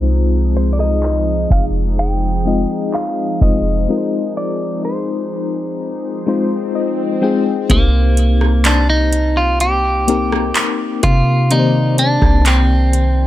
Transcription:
Already playing: C2 F3 G#3 C4 D#4 F4 G#4 C5
0.08 closed hi-hat
0.57 C5
0.73 D5
0.79 D#5, cross-stick
1.03 clap, closed hi-hat
1.50 F1 F5, kick, closed hi-hat
1.98 G5, closed hi-hat
2.45 G#3 C4 D#4 F4 D#5, closed hi-hat
2.94 F5, clap
3.41 F1 G#3 C4 D#4 F4 C5 D#5, kick
3.88 G#3 C4 D#4 F4 A#4, swell
3.97 C5
4.37 D5
4.85 C5
6.26 G#3 C4 D#4 F4 C5
6.75 D#5
7.22 G#3 C4 D#4 F4 G#4 G5
7.69 C2 A#3 C4 D#4 G4 C5, kick, closed hi-hat
8.17 closed hi-hat
8.41 cross-stick
8.65 D4, clap, closed hi-hat
8.90 D#4
9.13 closed hi-hat
9.37 F4
9.60 G4, closed hi-hat
10.07 A#3 C4 D#4 G4 A#4, closed hi-hat
10.32 cross-stick
10.55 clap, closed hi-hat
11.03 C3 F4, kick, closed hi-hat
11.50 D#3 A#3 C4 D#4 G4 D5, closed hi-hat
11.59 C5
11.98 D4, closed hi-hat
12.22 C2, kick, cross-stick
12.46 C4, clap, closed hi-hat
12.93 closed hi-hat

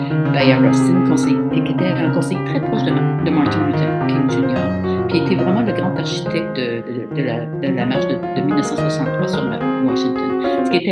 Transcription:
Already playing: A#4
0.10 D#3
0.25 C#3
0.40 C3 C5
0.53 A#4
0.67 G#4
0.80 G4
0.95 G#4
1.10 A#4
1.23 C3 A4
1.37 C#3
1.51 D#3 C4
1.64 C#3
1.78 C3 D#4
1.92 C3
2.06 C#3 A#4
2.35 G4
2.49 D#3
2.62 C#3 F4
2.76 C3
2.90 D3 G4
3.18 F2
3.32 G#4
3.46 G#2 G4
3.60 F4
3.73 D#3 D#4
3.87 F4
4.01 C3 G4
4.15 G#4
4.29 A#2 A#4
4.43 C5
4.56 F#2 D#5
4.84 F#4
4.97 A#2
5.11 C#3 A#4
5.25 C3
5.39 A#2 D#5
5.67 C5
5.82 C#3
5.96 D#3 A#4
6.11 F3
6.26 G#3 C5
7.11 D#3
7.53 F3
7.67 F#3
7.81 G#3
7.95 F3 C#5
8.23 F4
8.37 F#3
8.51 G#3 G#4
8.65 A#3
8.78 D#3 D#5
9.06 C5
9.19 F#3
9.33 G#3 A#4
9.47 A#3
9.60 C4 G#4
9.88 F#4
10.16 G#4
10.30 F#4
10.44 C#4 F4
10.58 C4
10.71 A#3

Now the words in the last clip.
Bayard Rustin, qui était un conseiller très proche de, Ma- de Martin Luther King Jr., puis était vraiment le grand architecte de, la, marche de, de 1963 sur Washington. Ce qui est